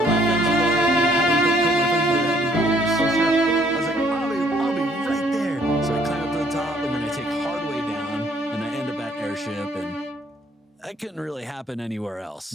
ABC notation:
X:1
M:4/4
L:1/8
Q:1/4=39
K:Dm
V:1 name="Violin"
f4 e2 ^c2 | d8 |]
V:2 name="Cello"
F4 E2 ^C2 | D8 |]
V:3 name="Viola"
F4 E2 ^C2 | D8 |]
V:4 name="Grand piano"
(3A,,, D C (3D F D (3A,,, ^C B, (3C G C | [D,,D,DFAf]8 |]